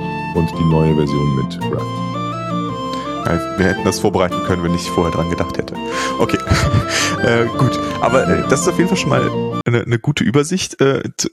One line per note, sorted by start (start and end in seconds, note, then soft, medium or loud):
0.00 0.58 D1 medium
0.00 0.58 D2 medium
0.00 0.33 F3 soft
0.00 0.32 A3 medium
0.00 0.35 A3 soft
0.00 0.88 C4 medium
0.00 0.35 D4 medium
0.00 0.35 A5 medium
0.34 0.58 F3 medium
0.34 0.51 A3 medium
0.34 0.88 A3 soft
0.34 1.96 D4 medium
0.34 0.55 A5 medium
0.52 1.66 F1 medium
0.52 1.66 F2 medium
0.52 0.69 C4 medium
0.52 0.72 C6 loud
0.70 0.87 A3 medium
0.70 0.91 A5 medium
0.88 1.04 F3 soft
0.88 1.06 A3 soft
0.88 1.05 A#3 medium
0.88 1.06 C4 medium
0.88 1.07 A#5 medium
1.06 1.41 F3 medium
1.06 1.42 A3 soft
1.06 1.44 C4 medium
1.06 1.42 C4 medium
1.06 1.45 C6 medium
1.42 1.66 F3 soft
1.42 1.66 A3 soft
1.42 3.05 C4 medium
1.60 2.74 A#1 medium
1.60 2.74 A#2 medium
1.60 1.77 A#3 medium
1.60 1.80 A#4 medium
1.60 1.67 A#5 loud
1.78 2.15 C4 medium
1.78 2.16 C5 medium
1.78 2.16 C6 medium
1.96 2.13 F3 soft
1.96 2.14 A#3 soft
1.96 2.14 D4 medium
2.14 2.49 F3 medium
2.14 2.50 A#3 soft
2.14 2.34 D4 medium
2.14 2.51 D4 medium
2.14 2.34 D5 medium
2.14 2.34 D6 loud
2.32 2.45 E4 medium
2.32 2.52 E5 medium
2.32 2.52 E6 medium
2.45 2.52 E4 medium
2.50 2.74 F3 medium
2.50 4.18 A#3 soft
2.50 2.71 D4 medium
2.50 5.31 D4 medium
2.50 2.61 D5 medium
2.50 2.70 D6 medium
2.61 2.70 A#4 medium
2.68 3.81 C2 medium
2.68 3.81 C3 medium
2.68 2.80 C4 medium
2.68 3.04 C5 medium
2.68 3.07 C6 loud
2.80 2.92 C4 medium
2.93 3.04 C4 medium
3.04 3.21 G3 soft
3.04 3.22 C4 soft
3.04 3.21 D4 medium
3.04 3.23 E4 medium
3.04 3.18 D5 medium
3.04 3.25 D6 medium
3.16 3.24 F5 medium
3.22 3.57 G3 soft
3.22 3.58 C4 soft
3.22 3.60 E4 medium
3.22 3.58 E4 medium
3.22 3.58 E5 medium
3.22 3.61 E6 loud
3.58 3.81 G3 soft
3.58 4.12 C4 soft
3.58 3.82 E4 medium
3.58 3.77 G4 medium
3.58 3.79 G5 medium
3.58 3.77 G6 loud
3.76 4.89 F1 medium
3.76 4.89 F2 medium
3.76 3.94 A3 medium
3.76 3.95 A4 medium
3.76 3.94 A5 loud
4.12 4.30 A3 soft
4.12 4.31 C4 soft
4.12 4.31 F4 medium
4.30 4.66 A3 medium
4.30 4.66 C4 soft
4.30 4.47 D4 medium
4.30 4.67 F4 medium
4.30 4.50 D5 medium
4.30 4.50 D6 loud
4.47 4.65 C4 medium
4.47 4.66 C5 medium
4.47 4.66 C6 loud
4.65 7.24 A3 soft
4.65 4.83 C4 medium
4.65 5.19 C4 soft
4.65 5.26 F4 medium
4.65 4.83 C5 medium
4.65 4.83 C6 medium
4.84 5.92 C2 medium
4.84 5.52 C4 medium
4.84 5.52 C5 medium
4.84 5.52 C6 loud
5.19 5.36 G3 soft
5.19 5.38 C4 soft
5.19 5.38 E4 medium
5.37 5.72 G3 soft
5.37 5.74 C4 soft
5.37 5.74 E4 medium
5.73 5.97 G3 soft
5.73 5.90 A#3 medium
5.73 6.10 C4 soft
5.73 6.10 E4 medium
5.73 5.94 A#4 medium
5.73 5.93 A#5 medium
5.92 7.05 C2 medium
5.92 6.25 C4 medium
5.92 6.30 C5 medium
5.92 6.28 C6 loud
6.10 6.26 G3 medium
6.10 6.27 C4 soft
6.10 6.28 E4 medium
6.27 6.62 G3 medium
6.27 6.63 C4 soft
6.27 6.44 E4 medium
6.27 6.64 E4 medium
6.27 6.45 E5 medium
6.27 6.45 E6 medium
6.45 6.99 G2 medium
6.45 6.63 E4 medium
6.45 6.66 E5 medium
6.45 6.66 E6 medium
6.63 6.80 G3 medium
6.63 6.81 C4 medium
6.63 6.81 D4 medium
6.63 6.82 E4 medium
6.63 6.84 D5 medium
6.63 6.83 D6 medium
6.81 7.05 G3 medium
6.81 8.27 C4 soft
6.81 6.98 E4 medium
6.81 8.14 E4 medium
6.81 7.01 E5 medium
6.81 6.94 E6 medium
6.94 7.16 D4 medium
6.94 7.01 E6 medium
6.99 8.13 G1 medium
6.99 7.59 G2 medium
6.99 7.18 D5 medium
6.99 7.19 D6 loud
7.17 7.34 G3 medium
7.17 7.35 A#3 soft
7.17 7.36 D4 medium
7.17 7.34 G4 medium
7.17 7.37 G5 medium
7.17 7.38 G6 loud
7.35 7.71 G3 medium
7.35 7.72 A#3 soft
7.35 7.72 D4 medium
7.35 7.52 E4 medium
7.35 7.53 E5 medium
7.35 7.46 E6 medium
7.46 7.55 C6 medium
7.53 8.13 D2 medium
7.53 7.91 D4 medium
7.53 8.04 D5 medium
7.53 7.91 D6 loud
7.72 7.88 G3 medium
7.72 7.90 A#3 medium
7.72 7.90 D4 medium
7.89 8.13 G3 medium
7.89 8.33 A#3 soft
7.89 8.07 C4 medium
7.89 9.33 D4 medium
7.89 8.06 C6 medium
8.07 9.20 F1 medium
8.07 8.66 F2 medium
8.07 8.24 F4 medium
8.07 8.27 F5 medium
8.07 8.27 F6 loud
8.25 8.43 F3 medium
8.25 8.44 A3 medium
8.25 8.44 C4 medium
8.25 8.43 E4 medium
8.25 8.44 E5 medium
8.25 8.46 E6 loud
8.43 8.78 F3 medium
8.43 8.80 A3 soft
8.43 8.80 C4 medium
8.43 8.60 D4 medium
8.43 8.61 D5 medium
8.43 8.64 D6 loud
8.61 9.20 C2 medium
8.61 8.80 C4 medium
8.61 8.78 C5 medium
8.61 8.82 C6 loud
8.79 8.96 F3 medium
8.79 8.97 A3 medium
8.79 8.93 A#3 medium
8.79 8.98 C4 medium
8.79 8.99 A#4 medium
8.79 8.99 A#5 medium
8.92 9.06 C4 medium
8.97 9.20 F3 medium
8.97 9.21 A3 soft
8.97 9.61 C4 medium
8.97 9.18 C5 medium
8.97 9.15 C6 medium
9.04 9.16 A#3 medium
9.15 9.61 A#1 medium
9.15 9.61 A#2 medium
9.15 9.33 D4 medium
9.15 9.35 D5 medium
9.15 9.29 D6 loud
9.28 9.35 C6 medium
9.32 9.50 F3 medium
9.32 9.51 A#3 medium
9.32 9.50 A#3 medium
9.32 9.51 D4 medium
9.32 9.52 A#4 medium
9.32 9.51 A#5 medium
9.51 9.61 F3 medium
9.51 9.61 A#3 soft
9.51 9.61 D4 medium
9.51 9.61 D5 medium
9.51 9.61 D6 medium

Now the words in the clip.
und die neue Version mit GraphQL. Ja, wir hätten das vorbereiten können, wenn ich vorher dran gedacht hätte. Okay, äh, gut. Aber äh, das ist auf jeden Fall schon mal eine, eine gute Übersicht, äh,